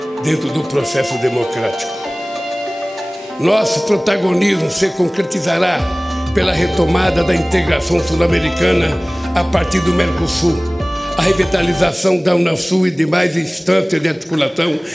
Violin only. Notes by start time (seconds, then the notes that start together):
Already playing: D5
0.79 F5
1.42 G5
2.04 F5
5.79 D5
6.41 G5
7.04 F5
8.30 E5
9.54 D5
10.80 D5
11.42 G5